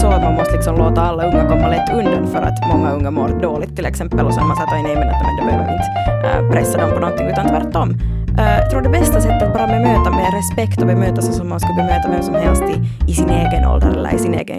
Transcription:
0.00 0.21 C2 medium
0.00 0.73 F#3 medium
0.00 0.74 C4 soft
0.00 0.74 D#4 medium
0.00 0.11 F5 medium
0.11 0.21 F#5 medium
0.22 0.37 A#1 medium
0.22 0.38 F5 medium
0.37 0.65 D5 medium
0.37 muted upright bass stroke soft
0.48 0.75 A1 medium
0.76 1.04 G1 medium
0.76 0.97 A3 soft
0.76 0.97 A#3 soft
0.76 0.98 F4 medium
1.05 1.31 D2 loud
1.23 1.33 F5 medium
1.32 1.41 C2 medium
1.32 1.75 D#3 medium
1.32 1.75 A#3 soft
1.32 1.76 D4 medium
1.32 1.50 D#5 medium
1.41 1.50 A#1 medium
1.50 1.59 G1 medium
1.50 1.61 E5 medium
1.60 1.75 D#2 loud
1.60 1.78 F5 medium
1.76 1.88 G5 medium
1.76 muted upright bass stroke soft
1.87 2.03 D2 loud
1.87 2.06 F#5 medium
2.04 2.42 F#3 medium
2.04 2.42 C4 soft
2.04 2.42 D#4 medium
2.04 2.12 C5 medium
2.04 muted upright bass stroke soft
2.14 2.31 F#2 medium
2.32 2.60 F#5 medium
2.32 muted upright bass stroke soft
2.44 2.70 A2 medium
2.62 2.93 A5 medium
2.71 2.98 F#2 loud
2.71 2.87 F#3 soft
2.71 2.87 C4 soft
2.71 2.88 D#4 soft
3.00 3.27 G2 medium
3.16 3.53 A3 soft
3.16 3.54 A#3 soft
3.16 3.54 F4 medium
3.28 3.55 D#2 medium
3.55 3.82 D2 medium
3.83 4.10 C2 medium
4.11 4.38 A#1 medium
4.11 4.32 A3 soft
4.11 4.32 A#3 soft
4.11 4.32 F4 soft
4.29 4.39 A5 medium
4.39 4.55 A1 loud
4.39 4.57 C6 loud
4.56 4.67 A5 medium
4.56 muted upright bass stroke soft
4.67 4.83 A#1 medium
4.67 4.84 A#5 medium
4.84 4.95 D5 medium
4.84 muted upright bass stroke soft
4.95 5.22 C2 medium
4.95 5.12 F5 medium
5.13 5.23 A5 medium
5.23 5.38 D2 medium
5.23 5.40 A#5 medium
5.40 5.57 A3 soft
5.40 5.57 A#3 soft
5.40 5.57 F4 medium
5.40 5.51 A5 medium
5.40 muted upright bass stroke soft
5.49 5.77 F2 medium
5.49 5.68 G5 medium
5.68 5.79 F5 medium
5.78 6.05 G2 medium
5.78 5.95 G5 medium
5.96 6.06 F5 medium
6.06 6.32 A2 loud
6.06 6.23 D5 medium
6.24 6.34 C5 medium
6.33 6.60 A#2 medium
6.33 6.51 A#4 medium
6.49 7.41 A3 soft
6.49 7.41 A#3 soft
6.49 7.41 F4 medium
6.49 6.61 B4 medium
6.61 6.88 G2 medium
6.61 6.78 C5 medium
6.78 6.89 D5 medium
6.89 7.16 F2 medium
6.89 7.06 C5 medium
7.07 7.17 D5 medium
7.17 7.43 D2 medium
7.17 7.34 E5 medium
7.33 7.44 G5 medium
7.43 7.71 C2 medium
7.43 7.64 A#3 soft
7.43 7.65 D4 soft
7.43 7.65 D#4 medium
7.43 7.55 F5 medium
7.71 7.99 A#1 medium
8.00 8.27 A1 medium
8.28 8.55 A#1 medium
8.47 8.57 F5 medium
8.56 8.83 G1 medium
8.56 8.73 D#5 medium
8.70 8.71 F#4 soft
8.74 8.84 G4 medium
8.84 9.11 F1 medium
8.84 9.01 A#4 medium
9.00 9.38 A#3 soft
9.00 9.38 D4 soft
9.00 9.38 D#4 medium
9.00 9.12 D5 medium
9.11 9.39 G1 medium
9.11 9.29 D#5 medium
9.30 9.40 F5 medium
9.40 9.50 A1 medium
9.40 9.57 D#5 medium
9.50 9.58 G1 medium
9.58 9.67 D#1 medium
9.58 9.68 G5 medium
9.68 9.95 A#1 medium
9.68 9.85 F5 medium
9.84 10.21 A3 soft
9.84 10.21 A#3 soft
9.84 10.22 F4 medium
9.84 9.96 A5 medium
9.96 10.22 D2 loud
9.96 10.12 C6 medium
10.13 10.23 A5 medium
10.23 10.50 F2 medium
10.23 10.65 A#5 medium
10.51 10.78 G2 loud
10.77 11.05 A#2 medium
10.77 11.20 A3 soft
10.77 11.21 A#3 soft
10.77 11.21 F4 medium
11.06 11.33 A2 medium
11.22 11.33 A3 soft
11.22 11.33 A#3 soft
11.22 11.33 F4 soft
11.34 11.61 G2 medium
11.61 11.88 F2 loud
11.61 11.79 A5 medium
11.79 11.89 F#5 medium
11.89 12.05 D#2 medium
11.89 12.32 G5 medium
12.06 12.43 G3 soft
12.06 12.43 C#4 soft
12.06 12.43 F4 medium
12.06 muted upright bass stroke soft
12.17 12.44 C#2 medium
12.34 12.45 D#5 medium
12.44 12.60 C2 medium
12.44 12.60 G3 soft
12.44 12.60 C#4 soft
12.44 12.60 F4 soft
12.44 12.62 C#5 medium
12.61 12.68 G4 medium
12.61 muted upright bass stroke soft
12.73 12.88 A#1 loud
12.90 muted upright bass stroke soft
13.00 13.27 D2 medium
13.17 13.34 F#3 medium
13.17 13.34 C4 soft
13.17 13.34 D#4 medium
13.28 13.55 A1 loud
13.28 13.45 G5 medium
13.45 13.71 F#5 medium
13.55 13.82 C2 medium
13.83 14.10 D#2 medium
13.83 13.99 F#3 medium
13.83 13.99 C4 soft
13.83 13.99 D#4 medium
14.10 14.38 G2 medium
14.10 14.31 A3 medium
14.10 14.31 A#3 soft
14.10 14.32 F4 medium

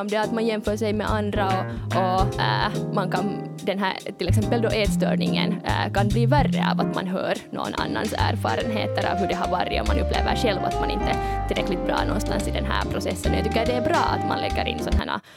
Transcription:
0.09 closed hi-hat soft
0.23 0.49 F3 medium
0.23 0.49 A#3 soft
0.23 0.49 D#4 soft
0.23 0.49 G4 medium
0.23 closed hi-hat soft
0.65 0.93 G#2 medium
0.65 closed hi-hat soft
0.93 1.07 F#2 medium
1.07 1.35 G2 medium
1.07 closed hi-hat soft
1.35 1.50 G#2 medium
1.35 1.47 G3 medium
1.35 1.48 C4 soft
1.35 1.48 F4 soft
1.35 1.48 G#4 medium
1.49 1.76 A#2 medium
1.49 closed hi-hat soft
1.76 1.92 G#2 medium
1.90 2.19 A#2 medium
1.90 closed hi-hat soft
2.18 2.33 B2 medium
2.18 2.72 C4 medium
2.18 2.72 F4 medium
2.18 2.72 G4 medium
2.18 2.72 G#4 medium
2.18 closed hi-hat soft
2.32 2.61 C3 medium
2.32 closed hi-hat soft
2.61 3.55 D#3 medium
2.74 3.15 F3 medium
2.74 3.15 A#3 medium
2.74 3.15 D#4 soft
2.74 3.15 G#4 medium
2.74 closed hi-hat soft
3.16 3.41 D#3 medium
3.16 3.42 G#3 medium
3.16 3.41 C#4 medium
3.16 3.42 G4 medium
3.16 closed hi-hat soft
3.58 closed hi-hat soft
4.00 closed hi-hat soft
4.29 4.42 G#2 medium
4.42 4.70 A#2 medium
4.42 4.68 D#3 medium
4.42 4.67 G#3 medium
4.42 4.68 C#4 medium
4.42 4.68 G4 medium
4.42 closed hi-hat soft
4.70 4.84 C#3 medium
4.70 closed hi-hat soft
4.84 5.51 F3 loud
4.84 closed hi-hat medium
5.26 5.51 D#3 medium
5.26 5.51 G#3 medium
5.26 5.51 C#4 medium
5.26 5.52 F4 medium
5.26 closed hi-hat soft
5.69 5.96 G#2 medium
5.69 closed hi-hat soft
5.97 6.10 A#2 loud
5.97 closed hi-hat soft
6.10 6.38 C3 loud
6.10 closed hi-hat soft
6.38 6.90 F3 loud
6.52 closed hi-hat soft
6.80 6.92 D#3 medium
6.80 6.92 G#3 medium
6.80 6.93 C#4 medium
6.80 6.93 F4 medium
6.94 closed hi-hat soft
7.35 closed hi-hat soft
7.65 closed hi-hat soft
7.77 8.18 F2 medium
7.77 8.03 D#3 medium
7.77 8.03 G#3 soft
7.77 8.03 D4 soft
7.77 8.03 G4 medium
7.77 ride soft
8.05 snare medium
8.05 ride medium
8.18 8.60 G2 medium
8.18 hi-hat pedal soft
8.47 8.54 A#3 medium
8.47 8.55 A#4 medium
8.47 snare soft
8.60 9.02 G#2 medium
8.60 9.01 C4 medium
8.60 9.05 C5 medium
8.60 ride soft
9.01 9.30 F2 medium
9.01 9.70 F4 medium
9.01 9.71 F5 medium
9.01 ride soft
9.16 snare soft
9.31 muted upright bass stroke soft
9.31 snare soft
9.44 9.86 D#2 medium
9.44 ride soft
9.73 kick medium
9.86 10.28 D2 medium
9.86 10.01 D4 medium
9.86 10.02 D5 medium
9.86 hi-hat pedal medium
9.86 ride medium
10.14 10.55 G4 medium
10.14 10.60 G5 medium
10.14 kick medium
10.14 ride medium
10.29 10.70 C2 medium
10.29 10.55 D3 medium
10.29 10.55 G3 soft
10.29 10.55 C4 soft
10.29 10.56 F4 medium
10.59 10.71 F4 medium
10.59 10.72 F5 medium
10.71 11.12 G#1 medium
10.71 10.99 G#4 medium
10.71 11.00 G#5 medium
10.71 hi-hat pedal soft
10.71 ride medium
11.00 11.13 C3 medium
11.00 11.12 F3 medium
11.00 11.13 A#3 medium
11.00 11.13 D#4 medium
11.00 11.39 G4 medium
11.00 11.41 G5 loud
11.00 kick soft
11.13 11.55 G1 medium
11.13 ride medium
11.56 11.96 F1 medium
11.56 11.82 D3 medium
11.56 11.81 G3 medium
11.56 11.82 C4 medium
11.56 11.82 F4 medium
11.56 ride soft
11.61 11.85 C5 medium
11.84 12.64 D4 medium
11.89 12.67 D5 medium
11.97 12.39 G#1 medium
11.97 hi-hat pedal soft
11.97 ride soft
12.26 12.39 D#3 medium
12.26 12.39 G#3 medium
12.26 12.39 D4 medium
12.26 12.39 G4 medium
12.26 ride soft
12.39 12.81 C2 medium
12.39 ride medium
12.81 13.23 F2 medium
12.81 13.08 D#3 medium
12.81 13.08 G#3 soft
12.81 13.08 D4 soft
12.81 13.08 F4 medium
12.81 ride medium
13.11 ride soft
13.24 13.65 D#2 medium
13.24 13.50 E3 medium
13.24 13.50 A3 soft
13.24 13.50 D4 soft
13.24 13.50 F#4 medium
13.24 13.51 G4 medium
13.24 hi-hat pedal soft
13.24 ride medium
13.29 13.53 G5 medium
13.51 13.90 F3 soft
13.51 13.90 A#3 soft
13.51 13.90 D#4 soft
13.51 13.90 G4 medium
13.51 ride soft
13.56 13.67 D#4 medium
13.56 13.69 D#5 medium
13.66 14.06 G#2 medium
13.66 13.81 D#4 medium
13.66 13.82 D#5 medium
13.66 ride medium
13.94 14.76 G4 medium
13.94 14.76 G5 medium
13.94 snare medium
13.94 ride medium
14.07 14.48 G2 medium
14.07 14.34 D#3 medium
14.07 14.34 G#3 medium
14.07 14.35 D4 soft
14.07 14.34 F4 medium
14.50 14.91 D#2 medium
14.50 hi-hat pedal soft
14.50 ride medium
14.78 14.91 F3 medium
14.78 14.91 A#3 medium
14.78 14.91 D#4 medium
14.78 14.92 F4 medium
14.78 ride soft
14.92 14.99 D2 loud
14.92 ride medium

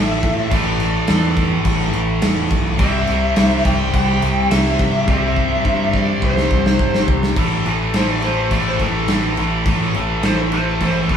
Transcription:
0.00 0.19 A1 medium
0.00 0.49 A2 medium
0.00 0.52 E3 loud
0.00 0.52 A3 loud
0.00 0.48 E5 loud
0.23 0.46 A2 medium
0.23 kick medium
0.23 crash medium
0.50 0.98 A1 loud
0.50 2.77 A2 loud
0.50 2.81 E3 loud
0.50 2.79 A3 loud
0.50 1.33 D5 medium
0.50 kick loud
0.50 crash medium
0.80 crash medium
1.07 1.55 E2 medium
1.07 snare loud
1.07 crash medium
1.37 kick medium
1.37 crash medium
1.65 1.88 A1 loud
1.65 kick medium
1.65 crash medium
1.80 snare soft
1.93 2.17 A1 loud
1.93 crash medium
2.22 2.46 E1 medium
2.22 snare loud
2.22 crash medium
2.50 2.74 B1 medium
2.50 kick loud
2.50 crash medium
2.79 3.03 C2 loud
2.79 5.06 C3 loud
2.79 5.07 G3 loud
2.79 5.12 C4 loud
2.79 3.66 E5 loud
2.79 kick loud
2.79 crash medium
3.07 3.32 C2 medium
3.07 crash medium
3.36 3.60 C2 loud
3.36 snare loud
3.36 crash medium
3.65 3.88 C2 medium
3.65 3.94 G5 loud
3.65 kick medium
3.65 crash medium
3.94 4.17 C2 loud
3.94 4.48 G5 loud
3.94 kick medium
3.94 crash medium
4.22 4.45 C2 loud
4.22 crash medium
4.51 4.74 C2 medium
4.51 5.09 E5 loud
4.51 snare loud
4.51 crash loud
4.79 5.03 C3 medium
4.79 kick medium
4.79 crash medium
5.08 5.54 C2 medium
5.08 7.35 C3 medium
5.08 7.36 G3 loud
5.08 5.98 E5 loud
5.08 kick loud
5.12 7.37 C4 loud
5.36 kick medium
5.65 6.11 G2 medium
5.65 kick medium
5.94 6.24 D5 medium
5.94 kick medium
6.22 6.46 C2 loud
6.22 7.06 C5 medium
6.22 kick medium
6.37 snare medium
6.51 6.74 C2 medium
6.51 kick loud
6.66 snare medium
6.79 7.03 G1 medium
6.79 kick loud
6.95 snare medium
7.08 7.31 C2 medium
7.08 kick loud
7.23 snare medium
7.36 7.64 A1 medium
7.36 7.65 A2 medium
7.36 7.66 E3 loud
7.36 7.67 A3 loud
7.36 kick loud
7.36 crash medium
7.66 7.94 A1 medium
7.66 7.93 A2 medium
7.66 7.95 E3 medium
7.66 7.95 A3 loud
7.66 crash medium
7.94 8.50 A1 medium
7.94 8.21 A2 medium
7.94 8.22 E3 medium
7.94 8.23 A3 medium
7.94 8.09 C5 medium
7.94 snare loud
7.94 crash medium
8.11 8.24 D5 medium
8.22 8.49 A2 medium
8.22 8.50 E3 medium
8.22 8.51 A3 loud
8.22 8.38 C5 medium
8.22 crash medium
8.40 8.53 C5 medium
8.50 8.79 A1 medium
8.50 8.79 A2 medium
8.50 8.80 E3 medium
8.50 8.81 A3 loud
8.50 8.68 D5 medium
8.50 kick medium
8.50 crash medium
8.68 8.81 C5 medium
8.80 9.08 A1 medium
8.80 9.08 A2 medium
8.80 9.09 E3 medium
8.80 9.10 A3 medium
8.80 9.09 A4 loud
8.80 kick medium
8.80 crash medium
9.08 9.37 A1 medium
9.08 9.37 A2 medium
9.08 9.37 E3 medium
9.08 9.38 A3 medium
9.08 snare loud
9.08 crash medium
9.37 9.65 A1 medium
9.37 9.65 A2 medium
9.37 9.66 E3 medium
9.37 9.67 A3 medium
9.37 crash medium
9.66 9.94 A1 medium
9.66 9.94 A2 loud
9.66 9.95 E3 loud
9.66 9.95 A3 loud
9.66 kick loud
9.66 crash medium
9.94 10.23 A1 medium
9.94 10.22 A2 medium
9.94 10.23 E3 medium
9.94 10.24 A3 medium
9.94 crash medium
10.23 10.79 A1 medium
10.23 10.51 A2 medium
10.23 10.51 E3 medium
10.23 10.52 A3 loud
10.23 10.41 C5 medium
10.23 snare loud
10.23 crash medium
10.41 10.54 A4 medium
10.52 10.80 A2 medium
10.52 10.80 E3 medium
10.52 10.81 A3 loud
10.52 10.67 C5 medium
10.52 crash medium
10.70 10.82 A4 medium
10.81 11.09 A1 medium
10.81 11.08 A2 medium
10.81 11.09 E3 medium
10.81 11.10 A3 loud
10.81 kick medium
10.81 crash medium
10.85 10.99 C5 medium
10.99 11.14 A4 medium
11.09 11.16 E2 medium
11.09 11.16 A2 medium
11.09 11.16 E3 medium
11.09 11.16 A3 medium
11.09 kick medium
11.09 crash medium

